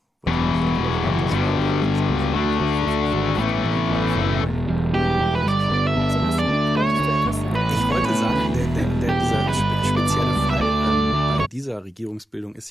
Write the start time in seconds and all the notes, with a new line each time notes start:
0.27 E1 E2 B2 E3 G3 B3 G4
0.53 E1 E3 G3 B3 G4
0.78 E1 E3 G3 B3 G4
1.04 F#1 E2 B2 E3 G3 B3 G4
1.30 G1 G2 D3 G3 B3 D4 F#4
1.56 G1 D4 F#4
1.82 G1 G3 B3 D4 F#4
2.07 C#2 B3 D4 F#4
2.33 D2 D3 A3 D4 F#4
2.59 D2 A3 D4 F#4
2.85 D2 D3 A3 D4 F#4
3.11 G#1 D3 A3 D4 F#4
3.37 A1 A2 E3 A3 B3 C#4 E4
3.63 A1 B3 C#4 E4
3.89 A1 A2 E3 B3 C#4 E4
4.15 F#1 B3 C#4 E4
4.42 E1 E2
4.68 E1 G3
4.94 E1 E3 G4
5.20 E1 G3
5.35 B4
5.45 G1 G3 D5
5.70 G1 B3
5.87 E5
5.96 G1 D4
6.22 E2 G3
6.39 D5
6.48 D2 D3
6.74 A3 C#5
6.99 D2 D3
7.25 G1 A3
7.52 A1 A2 B4
7.77 A1 B3
7.92 C#5
8.03 A2 C#4 B4
8.29 D2 E3
8.55 E1 E2
8.80 E1 G3
9.06 E1 E3 G4
9.32 F#1 G3
9.47 B4
9.58 G1 G3
9.83 G1 B3
9.97 D5
10.09 G1 D4
10.35 C#2 G3
10.50 E5
10.61 D2 D3 D5
10.87 A3
11.13 D2 D3
11.39 G#1 A3 C#5